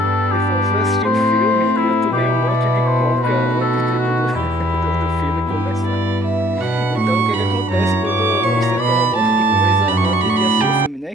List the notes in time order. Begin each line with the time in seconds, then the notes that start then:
Already playing: G2 B3 D4 G4 A4
0.31 G4
1.04 A2 A3 C4 E4 C5
1.76 E4
2.12 B2 B3 E4 G4
2.48 D5
2.86 C5
3.23 B2 A3 B3 D#4 F#4 B4
3.61 A4
3.98 F#4
4.35 E2 E4 G4
5.48 G2 B3 E4 G4
5.86 D5
6.24 E5
6.60 B2 D4 F#4 F#5
6.97 A2 C#6
7.34 G2 B5
7.70 F#2 E4 F#4 C#5 A#5
8.07 G2 D6
8.43 A#2 C#6
8.62 A#5
8.79 B2 D5 B5
9.16 A2 A5
9.51 G2
9.88 F#2 D4 F#4 B5
9.97 C#6
10.04 B5
10.13 C#6
10.21 A2 B5
10.29 C#6
10.36 B5
10.60 C#3 G5